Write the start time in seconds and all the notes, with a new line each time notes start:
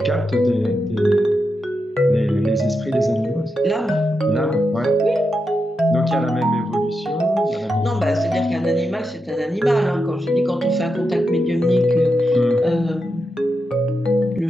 0.00 G#2 C#5
0.32 B3 B4
0.65 F#3 A#4
0.97 F#4 G#4
1.05 G#4
1.12 G#4
1.18 G#4
1.25 G#4
1.32 G#4
1.64 F#4
1.97 C#3 B4
2.29 E4
2.45 C#5
2.60 G#3 D#5
2.92 G#4 E5
3.25 A#4
3.56 G#4 C#5
3.89 D#3 D#5
4.21 D#4 C#5
4.37 A#4
4.53 G#3 B4
4.84 G#4 C#5
5.00 E5
5.16 A#4 D#5
5.33 G#5
5.47 G#4 F#5
5.79 E3 E5
6.11 D#4 G#5
6.29 F#5
6.41 G#3 A#5
6.73 G#4 G#5
7.06 A#4 F#5
7.20 E5
7.37 G#4 G#5
7.70 G#2 F#5
8.02 C#4 D#5
8.17 E5
8.32 B3 F#5
8.64 B4 C#5
8.96 C#5
9.29 B4
9.62 C#3 G#4
9.94 E4
10.27 B3 B4
10.61 G#3 C#5
10.95 A#3 F#4
11.12 G#4
11.27 B3 A#4
11.62 B2 B4
11.69 B4
11.77 B4
11.84 B4
11.91 B4
11.97 D#4 B4
12.06 B4
12.12 B4
12.20 B4
12.28 B4
12.32 C#4 B4
12.43 B4
12.51 B4
12.58 B4
12.67 F#3
13.02 G#3
13.37 C#4 G#4
13.71 B2 C#5
13.88 D#4
14.05 G#3 B4
14.22 F#3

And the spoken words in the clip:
captes des, des, les, les esprits des animaux. L'âme. L'âme, ouais. Oui. Donc il y a la même évolution. Il y a la même... Non, bah, c'est-à-dire qu'un animal, c'est un animal. Hein. Quand je dis quand on fait un contact médiumnique, euh, Hmm, euh, le